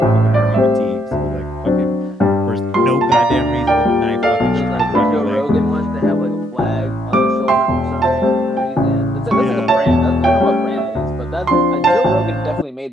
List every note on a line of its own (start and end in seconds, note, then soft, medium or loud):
0.00 0.49 A1 medium
0.00 0.49 A2 medium
0.00 0.57 G4 medium
0.00 0.57 C5 medium
0.00 0.33 E5 medium
0.34 0.53 D5 medium
0.54 0.95 G3 soft
0.54 0.95 A3 soft
0.54 0.95 C4 medium
0.54 1.08 G4 soft
0.54 1.97 E5 medium
0.58 1.99 C5 soft
1.11 1.59 D2 medium
1.65 2.04 F#3 soft
1.65 2.04 C4 soft
1.65 2.05 D4 medium
2.20 2.68 G2 medium
2.20 2.68 G3 medium
2.74 3.13 G3 soft
2.74 3.14 A#3 soft
2.74 3.14 F4 medium
2.74 3.00 C6 medium
3.01 3.11 A5 medium
3.12 3.67 D5 medium
3.12 4.17 F5 medium
3.12 3.68 A#5 loud
3.30 3.77 D2 medium
3.30 3.77 D3 medium
3.67 4.36 A#4 medium
3.67 4.22 D5 medium
3.67 4.23 G5 medium
3.85 4.23 G3 soft
3.85 4.23 A#3 soft
3.85 4.24 F4 soft
4.23 5.27 A4 medium
4.23 4.94 D5 medium
4.23 4.73 F5 medium
4.40 4.87 B1 medium
4.79 4.96 A5 medium
4.93 5.32 A3 soft
4.93 5.32 B3 soft
4.93 5.32 D4 medium
4.93 6.36 D5 soft
4.93 5.45 F5 soft
4.93 6.36 B5 medium
5.49 5.96 E2 medium
5.49 5.96 G#3 medium
6.02 6.41 E3 soft
6.02 6.41 G#3 soft
6.02 6.42 D4 medium
6.59 7.06 A1 medium
7.13 7.51 G3 soft
7.13 7.51 A3 soft
7.13 7.51 C4 soft
7.13 7.50 D6 medium
7.48 8.02 E5 medium
7.48 8.54 G5 medium
7.48 8.05 C6 medium
7.68 8.15 E1 medium
8.02 8.72 C5 medium
8.02 8.72 E5 medium
8.02 8.59 A5 medium
8.22 8.60 G3 soft
8.22 8.60 A3 soft
8.22 8.61 C4 medium
8.57 8.62 G5 medium
8.77 9.24 A1 medium
8.77 9.24 C#3 medium
9.31 9.70 G3 medium
9.31 9.70 A3 soft
9.31 9.70 C#4 medium
9.31 9.65 C#6 medium
9.68 10.23 C#5 medium
9.68 10.23 E5 medium
9.68 10.24 A5 medium
9.86 10.33 E1 medium
9.86 10.33 E2 medium
10.24 10.92 C#5 medium
10.24 10.76 E5 medium
10.24 10.79 G5 medium
10.40 10.79 G3 medium
10.40 10.79 A3 soft
10.40 10.79 C#4 medium
10.77 10.94 E5 medium
10.95 11.42 D2 medium
11.47 11.88 F3 soft
11.47 11.88 C4 soft
11.47 11.89 D4 medium
11.47 11.86 C6 medium
11.84 12.62 C5 medium
11.84 12.62 F5 medium
11.84 12.62 A5 medium
12.04 12.52 A1 medium
12.57 12.62 F3 soft
12.57 12.62 C4 soft
12.57 12.62 D4 medium